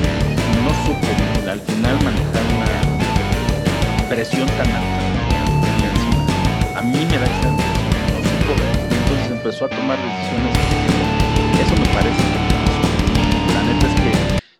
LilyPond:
<<
  \new Staff \with { instrumentName = "Lead electric guitar" } { \time 4/4 \tempo 4 = 183 \tuplet 3/2 { d''4 ees''8 } d''8. fis''16 \tuplet 3/2 { a''4 g''8 } fis''8 d''8~ | d''8 r2. fis''8 | fis''8 fis''8 a''8 fis''8 d''8 d''4 fis''8 | fis''8 d''8 fis''2~ fis''8 r8 |
a''2 c'''8 bes''8 a''8 fis''8 | fis''2 a''4. r8 | \tuplet 3/2 { d''4 ees''8 } d''8 ees''8 d''2~ | d''2~ d''8 fis''4 fis''8~ |
fis''4. a''4~ a''16 a''8. fis''8 | fis''8. g''8. fis''4. r4 | bes''4 bes''4 a''8 g''8 d''4 | }
  \new Staff \with { instrumentName = "Distorted electric guitar" } { \clef bass \time 4/4 d,8 d,8 a,8 g,8 bes,8 d,8 fis,8 a,8 | r4. a,8 fis,8 d,8 ees,8 a,8 | d,8 d,8 a,8 g,8 bes,8 d,8 fis,8 a,8 | r4. a,8 fis,4. bes,8 |
d,8 d,8 a,8 g,8 bes,8 d,8 fis,8 a,8 | r4. a,8 fis,8 d,8 ees,8 a,8 | d,8 d,8 a,8 g,8 bes,8 d,8 fis,8 a,8 | r4. a,8 fis,4. bes,8 |
<d, a, d>1 | <d, a, d>1 | <g, d g>1 | }
  \new Staff \with { instrumentName = "Picked electric bass" } { \clef bass \time 4/4 d,,8 d,,8 a,,8 g,,8 bes,,8 d,,8 fis,,8 a,,8 | r4. a,,8 fis,,8 d,,8 ees,,8 a,,8 | d,,8 d,,8 a,,8 g,,8 bes,,8 d,,8 fis,,8 a,,8 | r4. a,,8 fis,,4. bes,,8 |
d,,8 d,,8 a,,8 g,,8 bes,,8 d,,8 fis,,8 a,,8 | r4. a,,8 fis,,8 d,,8 ees,,8 a,,8 | d,,8 d,,8 a,,8 g,,8 bes,,8 d,,8 fis,,8 a,,8 | r1 |
d,,8 d,,8 d,,8 d,,8 d,,8 d,,8 d,,8 d,,8 | d,,8 d,,8 d,,8 d,,8 d,,8 d,,8 d,,8 d,,8 | d,,8 d,,8 d,,8 d,,8 d,,8 d,,8 d,,8 b,,8 | }
  \new DrumStaff \with { instrumentName = "Drums" } \drummode { \time 4/4 <cymc bd>8 <hho bd>8 <hho sn>8 <hho bd>8 <hho bd>8 <hho bd>8 <hho sn>8 <hho bd>8 | <hho bd>8 hho8 <hho sn>8 <hho bd>8 <hho bd>8 <hho bd>8 <hho sn>8 <hho bd>8 | <hho bd>8 <hho bd>8 <hho sn>8 <hho bd>8 <hho bd>8 <hho bd>8 <hho sn>8 <hho bd>8 | <hho bd>8 hho8 <hho sn>8 <hho bd>8 <hho bd>8 hho8 sn8 tomfh8 |
<hho bd>8 <hho bd>8 <hho sn>8 <hho bd>8 <hho bd>8 <hho bd>8 <hho sn>8 <hho bd>8 | <hho bd>8 hho8 <hho sn>8 <hho bd>8 <hho bd>8 <hho bd>8 <hho sn>8 <hho bd>8 | <hho bd>8 <hho bd>8 <hho sn>8 <hho bd>8 <hho bd>8 <hho bd>8 <hho sn>8 <hho bd>8 | r4 r4 r4 sn8 tomfh8 |
<cymc bd>16 bd16 <cymc bd>8 <cymc sn>8 cymc8 <cymc bd>8 <cymc bd>8 <cymc sn>8 <cymc bd>16 bd16 | <cymc bd>16 bd16 <cymc bd>8 <cymc sn>8 cymc8 <cymc bd>8 <cymc bd>8 <cymc sn>8 <cymc bd>16 bd16 | <cymc bd>16 bd16 <cymc bd>8 <cymc sn>8 cymc8 <cymc bd>8 <cymc bd>8 <cymc sn>8 <cymc bd>8 | }
>>